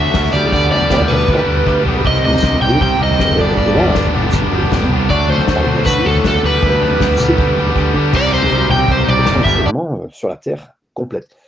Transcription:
Already playing: fingered electric bass D2, overdriven electric guitar D3 F#3 A3 E5
0.00 overdriven electric guitar D4 F#4
0.05 floor tom
0.14 fingered electric bass D2, overdriven electric guitar D3 F#3 A3 D4 F#4, kick, snare
0.24 floor tom
0.33 fingered electric bass D2, overdriven electric guitar D3 G3 B3 G4 D5, floor tom
0.52 fingered electric bass D2, overdriven electric guitar D3 G3 B3 G4 D5, kick, floor tom
0.71 overdriven electric guitar D3 G3 B3 G4 D5, floor tom
0.81 floor tom
0.89 fingered electric bass D2, overdriven electric guitar D3 G3 B3 G4, kick, snare
1.00 floor tom
1.08 fingered electric bass D2, overdriven electric guitar D3 G3 B3 G4 B4, mid tom
1.28 fingered electric bass D2, overdriven electric guitar D3 G3 B3 G4, kick, floor tom
1.46 fingered electric bass D2, overdriven electric guitar D3 G3 B3 G4
1.57 floor tom
1.66 fingered electric bass D2, overdriven electric guitar D3 G3 B3 G4, kick
1.83 fingered electric bass B1, floor tom
1.87 overdriven electric guitar D3 G3 B3 G4
2.04 fingered electric bass C2, overdriven electric guitar C3 G3 C4 D#4 G4 D#5, kick, floor tom
2.24 overdriven electric guitar C3 G3 C4 D#4 G4 D#5, floor tom
2.34 floor tom
2.42 fingered electric bass C2, overdriven electric guitar C3 G3 C4 D#4 G4, kick, snare
2.52 floor tom
2.61 fingered electric bass C2, overdriven electric guitar C3 G3 G5, mid tom
2.65 overdriven electric guitar C4 D#4 G4
2.80 fingered electric bass C2, overdriven electric guitar C3 G3 C4 D#4 G4 G5, kick, floor tom
2.99 fingered electric bass C2, overdriven electric guitar C3 G3 C4 D#4 G4
3.03 overdriven electric guitar D#5
3.10 floor tom
3.19 fingered electric bass F#1, overdriven electric guitar C3 G3 C4 D#4 G4 D#5, kick, snare
3.29 floor tom
3.37 fingered electric bass G1, overdriven electric guitar G2 D3 G3 B3 D4 G4 D5, floor tom
3.56 fingered electric bass G1, overdriven electric guitar G2 D3 G3 B3 D4 G4, kick, floor tom
3.74 overdriven electric guitar G2 D3 G3 B3 D4 G4, floor tom
3.86 floor tom
3.93 fingered electric bass G1, overdriven electric guitar G2 D3 G3 B3 D4 G4, kick, snare
4.05 floor tom
4.12 fingered electric bass G1, overdriven electric guitar G2 D3 G3 B3 D4 G4, mid tom
4.31 fingered electric bass G1, overdriven electric guitar G2 D3 G3 B3 D4 G4, kick, floor tom
4.51 fingered electric bass G1, overdriven electric guitar G2 D3 G3 B3 D4 G4
4.62 floor tom
4.71 fingered electric bass G1, overdriven electric guitar G2 D3 G3 B3 D4 G4, kick, snare
4.81 floor tom
4.89 fingered electric bass C2, overdriven electric guitar G2 D3 G3 B3 D4, floor tom
4.93 overdriven electric guitar G4
5.09 fingered electric bass D2, overdriven electric guitar D3 F#3 A3 D4 F#4 D5, kick, floor tom
5.28 overdriven electric guitar D3 F#3 A3 D4 F#4 C5, floor tom
5.38 floor tom
5.47 fingered electric bass D2, overdriven electric guitar D3 F#3 A3 D4 F#4, kick, snare
5.58 floor tom
5.67 fingered electric bass D2, overdriven electric guitar D3 F#3 A3 D4 F#4, mid tom
5.86 fingered electric bass D2, overdriven electric guitar D3 F#3 A3 D4 F#4 B4, kick, floor tom
6.05 fingered electric bass D2, overdriven electric guitar D3 F#3 A3 D4 F#4 A4
6.15 floor tom
6.24 fingered electric bass D2, overdriven electric guitar D3 F#3 A3 D4 F#4, kick, snare
6.28 overdriven electric guitar A4
6.34 floor tom
6.43 fingered electric bass D2, overdriven electric guitar D3 G3 B3 G4 B4, floor tom
6.61 fingered electric bass D2, overdriven electric guitar D3 G3 B3 G4, kick, floor tom
6.80 overdriven electric guitar D3 G3 B3 G4, floor tom
6.91 floor tom
7.00 fingered electric bass D2, overdriven electric guitar D3 G3 B3 G4, kick, snare
7.10 floor tom
7.19 fingered electric bass D2, overdriven electric guitar D3 G3 B3 G4, mid tom
7.37 fingered electric bass D2, overdriven electric guitar D3 G3 B3 G4, kick, floor tom
7.57 fingered electric bass D2, overdriven electric guitar D3 G3 B3 G4
7.67 floor tom
7.75 fingered electric bass D2, overdriven electric guitar D3 G3 B3 G4, kick
7.94 fingered electric bass D3, overdriven electric guitar D3 G3 B3 G4, kick
8.13 fingered electric bass C2, overdriven electric guitar C3 G3 C4 D#4 G4 D5, kick, floor tom, crash
8.32 overdriven electric guitar C3 G3 C4 D#4 G4 C5
8.41 floor tom
8.51 fingered electric bass C2, overdriven electric guitar C3 G3 C4 D#4 G4
8.69 fingered electric bass C2, overdriven electric guitar C3 G3 C4 D#4 G4 G5, floor tom, mid tom
8.88 fingered electric bass C2, overdriven electric guitar C3 G3 C4 D#4 G4 C5, kick, floor tom
9.07 fingered electric bass C2, overdriven electric guitar C3 G3 C4 D#4 G4 D5, mid tom
9.25 fingered electric bass F#1, overdriven electric guitar C3 G3 C4 D#4 G4, snare
9.36 floor tom
9.44 fingered electric bass G1, overdriven electric guitar G2 D3 G3 B3 D4 G4 E5, kick, floor tom
9.63 fingered electric bass G1, overdriven electric guitar G2 D3 G3 B3 D4 G4 D5, floor tom

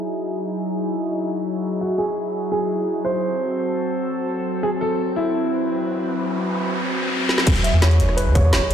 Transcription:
Already playing: analog synth pad F#3 D#4 E4 G#4
1.81 grand piano F#4
1.98 grand piano G#4
2.52 grand piano G#4
3.05 grand piano C5
3.24 analog synth pad C4 A4
4.63 grand piano G#4, riser
4.81 grand piano A4
5.16 grand piano E4
5.35 analog synth pad B4
7.29 snare
7.38 snare
7.47 sub bass E1, analog synth pad F#3 D#4 G#4, kick, closed hi-hat, crash
7.56 closed hi-hat
7.63 grand piano E5, closed hi-hat
7.73 sub bass E2
7.81 grand piano C#5, snare, closed hi-hat
7.91 closed hi-hat
8.00 sub bass E1, closed hi-hat
8.09 cross-stick
8.16 grand piano B4, closed hi-hat
8.26 sub bass E2
8.34 grand piano C#5, kick, closed hi-hat
8.53 sub bass E1, snare, closed hi-hat

